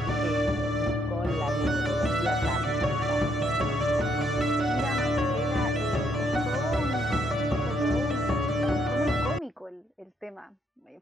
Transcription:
Already playing: pipe organ D2 A2
0.07 lute D3, hurdy-gurdy D5, frame drum
0.47 frame drum
0.67 frame drum
0.86 frame drum
1.05 frame drum
1.25 pipe organ D2 A2, lute C#3, hurdy-gurdy C#5, frame drum
1.45 lute D3, hurdy-gurdy D5, frame drum
1.64 lute F#3, hurdy-gurdy F#5, frame drum
1.86 lute D3, hurdy-gurdy D5
2.03 lute E3, hurdy-gurdy E5, frame drum
2.24 lute F#3, hurdy-gurdy F#5
2.42 lute E3, hurdy-gurdy E5, frame drum
2.63 lute D3, hurdy-gurdy D5, frame drum
2.81 lute C#3, hurdy-gurdy C#5, frame drum
3.01 lute D3, hurdy-gurdy D5
3.21 lute D3, hurdy-gurdy D5, frame drum
3.41 lute E3, hurdy-gurdy E5
3.60 lute C#3, hurdy-gurdy C#5, frame drum
3.79 lute D3, hurdy-gurdy D5, frame drum
3.99 hurdy-gurdy F#5, frame drum
4.18 lute D3, hurdy-gurdy D5
4.38 hurdy-gurdy E5, frame drum
4.59 lute F#3, hurdy-gurdy F#5
4.77 lute E3, hurdy-gurdy E5, frame drum
4.97 lute D3, hurdy-gurdy D5
5.17 hurdy-gurdy C#5, frame drum
5.29 lute E3
5.36 lute D3, hurdy-gurdy D5, frame drum
5.55 hurdy-gurdy D5, frame drum
5.75 lute E3, hurdy-gurdy E5
5.93 pipe organ D2 A2, lute C#3, hurdy-gurdy C#5, frame drum
6.13 lute D3, hurdy-gurdy D5, frame drum
6.33 lute F#3, hurdy-gurdy F#5, frame drum
6.52 lute D3, hurdy-gurdy D5
6.71 lute E3, hurdy-gurdy E5, frame drum
6.91 lute F#3, hurdy-gurdy F#5
7.10 lute E3, hurdy-gurdy E5, frame drum
7.31 lute D3, hurdy-gurdy D5, frame drum
7.50 lute C#3, hurdy-gurdy C#5, frame drum
7.70 lute D3, hurdy-gurdy D5
7.89 lute D3, frame drum
8.09 lute E3, hurdy-gurdy E5
8.29 lute C#3, hurdy-gurdy C#5, frame drum
8.48 lute D3, hurdy-gurdy D5, frame drum
8.63 hurdy-gurdy G5
8.67 lute F#3, hurdy-gurdy F#5, frame drum
8.87 lute D3, hurdy-gurdy D5
9.07 lute E3, hurdy-gurdy E5, frame drum
9.25 lute C#3, hurdy-gurdy C#5

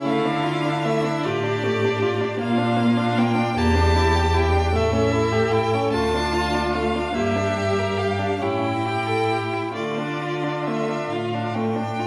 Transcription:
Already playing: viola E4
0.06 cello D3, violin A3 F5
0.25 violin D4
0.44 violin F4
0.65 violin D4
0.85 violin A3 E5
1.04 violin D4
1.24 cello A2, violin F4 D5, viola G4
1.43 violin D4
1.64 violin A3
1.85 violin D4
2.02 violin F4
2.21 violin D4
2.40 cello A#2, violin A#3 F5, viola F4
2.58 violin D4
2.77 violin A#3
2.97 violin D4
3.18 violin A#3 G5
3.35 violin D4
3.57 cello E2, violin A#3 A5, viola G4
3.75 violin D4
3.96 violin E4
4.15 violin G4
4.34 violin E4 G5
4.53 violin D4
4.73 cello A2, violin A3 E5, viola A4
4.92 violin C#4
5.12 violin E4
5.32 violin G4
5.52 violin E4 G5
5.74 violin C#4
5.93 cello D2, violin A3 A5, viola F4
6.14 violin D4
6.33 violin F4
6.55 violin D4
6.73 violin A3 F5
6.95 violin D4
7.15 cello G2, violin A#3 E5, viola G4
7.36 violin D4
7.57 violin G4
7.79 violin A#4
7.98 violin G4 F5
8.19 violin D4
8.40 cello A2, violin C#4 G5, viola E4
8.63 violin E4
8.86 violin G4
9.07 violin A4
9.31 violin G4
9.53 violin E4
9.74 cello D3, violin A3 D5, viola F4
9.97 violin D4
10.22 violin F4
10.43 violin D4
10.65 violin A3 E5
10.89 violin D4
11.10 cello A2, violin F4 F5
11.34 violin D4
11.54 violin A3 G5
11.76 violin D4
11.99 violin F4

